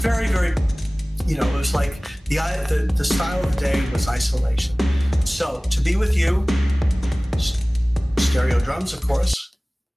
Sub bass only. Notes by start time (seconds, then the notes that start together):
Already playing: B1
0.15 A#1
0.57 G#1
1.41 B1
2.26 G#1
2.68 B1
3.10 G#1
3.53 B1
3.95 A#1
4.80 C#2
5.64 A#1
6.06 C#2
6.49 C#2
6.91 B1
7.33 A#1
8.17 C#2
9.02 A#1